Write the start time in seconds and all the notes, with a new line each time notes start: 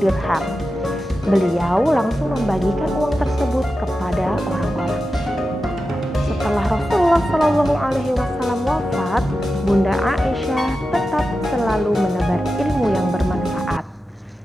0.08 A#1 C#5, kick, closed hi-hat
0.22 C#4 F4 A#4 D#5
0.35 C#4 F4 A#4, cross-stick, closed hi-hat
0.41 F5
0.47 closed hi-hat, high conga
0.60 C#4 F4 A#4, kick, closed hi-hat
0.73 C#4 F4 A#4
0.84 C#4 F4 A#4 C#5, closed hi-hat, high conga, low conga
0.98 closed hi-hat
1.10 F2, kick, closed hi-hat
1.23 C#4 F4 A#4, cross-stick, low conga
1.28 D#5
1.35 C#4 F4 A#4, cross-stick, closed hi-hat
1.43 F5
1.48 closed hi-hat
1.60 F5, kick, closed hi-hat
1.77 D#5
1.85 C#4 F4 A#4, closed hi-hat, low conga
1.94 C#5
1.99 closed hi-hat
2.11 F#1, kick, closed hi-hat
2.25 C#4 F#4 A4
2.36 C#4 F#4 A4, cross-stick, closed hi-hat
2.49 closed hi-hat, high conga
2.62 C#4 F#4 A4, kick, closed hi-hat
2.75 C#4 F#4 A4
2.86 C#4 F#4 A4, closed hi-hat, high conga, low conga
3.00 closed hi-hat
3.12 C#2, kick, closed hi-hat
3.25 C#4 F#4 A4, cross-stick, low conga
3.38 C#4 F#4 A4, cross-stick, closed hi-hat
3.51 closed hi-hat
3.62 F5, kick, closed hi-hat
3.77 D#5
3.87 C#4 F#4 A4 C#5, closed hi-hat, low conga
4.00 closed hi-hat, high conga
4.12 G#1 D#5, kick, closed hi-hat
4.25 C4 D#4 G#4 C#5, high conga
4.38 C4 D#4 G#4 C5, cross-stick, closed hi-hat
4.51 C#5, closed hi-hat, high conga
4.62 C4 D#4 G#4 D#5, kick, closed hi-hat
4.75 C4 D#4 F4 F5
4.88 C4 D#4 G#4 D#5, cross-stick, closed hi-hat, high conga, low conga
5.01 closed hi-hat
5.13 D#2 F5, kick, snare
5.27 C4 D#4 G#4 F#5, low conga
5.37 C4 D#4 F#4 D#5, high tom
5.51 high conga
5.63 F5, kick, mid tom, high conga
5.77 mid tom, high conga
5.88 C4 D#4 G#4, floor tom, low conga
6.02 floor tom, low conga
6.14 C#2 C5 D#5, kick, crash
6.27 C#4 F4 G#4
6.39 C#4 F4 G#4 C#5 F5, cross-stick, closed hi-hat
6.49 F5
6.54 F5, closed hi-hat
6.64 F5, kick, closed hi-hat
6.72 F5
6.78 C#4 F4 G#4 F5, low conga
6.90 C#4 F4 G#4 F#5 A#5, closed hi-hat, high conga, low conga
7.00 A#5, closed hi-hat
7.07 A#5
7.15 G#1 A#5, kick, closed hi-hat, high conga
7.23 A#5
7.28 C#4 F4 G#4 A#5, high conga
7.40 G#1 C#4 F4 G#4 F5 G#5, cross-stick, closed hi-hat
7.54 closed hi-hat, high conga
7.65 C#4 F4 G#4, kick, cross-stick, closed hi-hat
7.91 C#4 F4 G#4, cross-stick, closed hi-hat, low conga
8.04 closed hi-hat
8.16 F#2 C#5 F#5, kick, closed hi-hat
8.29 C#4 F#4 A#4
8.42 C#4 F#4 A#4, cross-stick, closed hi-hat
8.56 closed hi-hat
8.67 C#5 F#5, kick, closed hi-hat
8.79 C#4 F#4 A#4, low conga
8.91 C#4 F#4 A#4 C#5 F5, closed hi-hat, high conga, low conga
9.06 closed hi-hat
9.17 C#2, kick, closed hi-hat, high conga
9.30 C#4 F#4 A#4, high conga
9.42 C#2 C#4 F#4 A#4, cross-stick, closed hi-hat
9.54 closed hi-hat, high conga
9.67 C#4 F#4 A#4, kick, cross-stick, closed hi-hat
9.91 C#4 F#4 A#4, cross-stick, closed hi-hat, low conga
10.07 closed hi-hat
10.17 D#2 D#5 F#5, kick, closed hi-hat
10.30 D#4 F#4 A#4
10.42 D#4 F#4 A#4, cross-stick, closed hi-hat
10.57 A#5 C#6, closed hi-hat
10.68 kick, closed hi-hat
10.80 D#4 F#4 A#4, low conga
10.93 D#4 F#4 A#4 F#5 A#5, closed hi-hat, high conga, low conga
11.07 closed hi-hat
11.18 A#1 F#5 A#5, kick, closed hi-hat, high conga
11.31 D#4 F#4 A#4, high conga
11.42 A#1 D#4 F#4 A#4 F5 G#5, cross-stick, closed hi-hat
11.56 closed hi-hat, high conga
11.68 D#4 F#4 A#4, kick, cross-stick, closed hi-hat
11.93 D#4 F#4 A#4 D#5 F#5, cross-stick, closed hi-hat, low conga
12.09 closed hi-hat
12.20 G#1 D#5 G#5, kick, closed hi-hat
12.32 C4 D#4 G#4
12.44 C4 D#4 G#4 F5 G#5, cross-stick, closed hi-hat
12.55 G#5, closed hi-hat
12.62 G#5
12.67 G#5, kick, closed hi-hat
12.75 G#5
12.82 C4 D#4 G#4 G#5, cross-stick, low conga
12.90 G#5
12.94 C4 D#4 G#4 G#5, closed hi-hat, high conga, low conga
13.05 G#5, closed hi-hat
13.12 G#5
13.20 D#2 G#5, kick, closed hi-hat, high conga
13.26 G#5
13.33 C4 D#4 G#4 G#5, high conga
13.41 C4 G#5
13.45 D#2 D#4 G#4 G#5, cross-stick, closed hi-hat
13.56 G#5, closed hi-hat, high conga
13.61 G#5
13.70 C4 D#4 G#4 G#5, kick, cross-stick, closed hi-hat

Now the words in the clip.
dirham. Beliau langsung membagikan uang tersebut kepada orang-orang. Setelah Rasulullah Shallallahu Alaihi Wasallam wafat, Bunda Aisyah tetap selalu menebar ilmu yang bermanfaat.